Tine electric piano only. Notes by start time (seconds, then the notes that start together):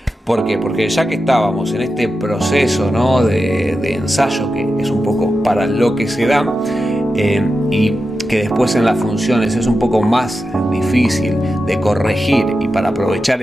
0.37 A3 C#4 E4 F#4
2.40 F#2 A3 C#4 D4 F#4
4.18 A3 C#4 E4 G#4
6.22 A3 C#4 E4 G#4
6.47 A3 B3 D4 F#4
8.50 A3 C#4 E4 F#4
10.54 F#2 A3 C#4 D4 F#4
12.32 A3 C#4 E4 G#4